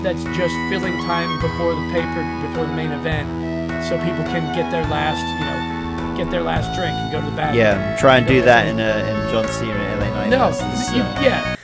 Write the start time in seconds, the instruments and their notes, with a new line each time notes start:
Already playing: clean electric guitar E2 B3, fingered electric bass E2
0.26 clean electric guitar F#4, violin B5, cajon slap
0.55 clean electric guitar B3
0.83 clean electric guitar E3, violin B5, cajon slap
0.99 violin C#6
1.12 clean electric guitar D#4
1.40 fingered electric bass E2, clean electric guitar E2, violin B5, cajon bass
1.98 clean electric guitar F#4, violin G#5, cajon slap
2.27 clean electric guitar B3
2.55 clean electric guitar E3, violin F#5, cajon slap
2.84 clean electric guitar D#4
3.12 fingered electric bass E2, clean electric guitar E3, cajon bass
3.41 violin E5
3.69 clean electric guitar F#4, violin E5, cajon slap
3.99 clean electric guitar A3
4.26 clean electric guitar E3, violin F#5, cajon slap
4.54 clean electric guitar C#4, violin G#5
4.82 fingered electric bass E2, clean electric guitar E3, violin A5, cajon bass
5.41 clean electric guitar F#4, cajon slap
5.70 clean electric guitar A3
5.98 clean electric guitar E3, cajon slap
6.28 clean electric guitar C#4
6.56 fingered electric bass A1, clean electric guitar A2, violin F#5, cajon bass
6.85 fingered electric bass A1, clean electric guitar E3
7.13 fingered electric bass A1, clean electric guitar A3, cajon slap
7.43 fingered electric bass A1, clean electric guitar A4
7.71 fingered electric bass A1, clean electric guitar C#4, violin E5, cajon slap
8.00 fingered electric bass A1, clean electric guitar A4, cajon slap
8.29 fingered electric bass A1, clean electric guitar A2, violin C#5, cajon bass
8.58 fingered electric bass A1, clean electric guitar E3, violin C#5
8.86 fingered electric bass A1, clean electric guitar A3, cajon slap
9.15 fingered electric bass A1, clean electric guitar A4
9.43 fingered electric bass A1, clean electric guitar C#4, cajon slap
9.72 fingered electric bass A#1, clean electric guitar A4, violin B4
10.01 fingered electric bass B1, clean electric guitar B3, violin C#5, cajon bass
10.30 fingered electric bass B1, clean electric guitar B3
10.59 fingered electric bass B1, clean electric guitar D#4, violin F#5, cajon slap
10.87 fingered electric bass B1, clean electric guitar C#5
11.16 fingered electric bass B1, clean electric guitar F#4, violin D#5, cajon slap
11.45 fingered electric bass B1, clean electric guitar C#5, cajon slap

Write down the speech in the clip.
that's just filling time before the paper before the main event, so people can get their last you know get their last drink and go to the bathroom. yeah, try and do that in a in John Cena and LA Knight no, versus you, uh, yeah,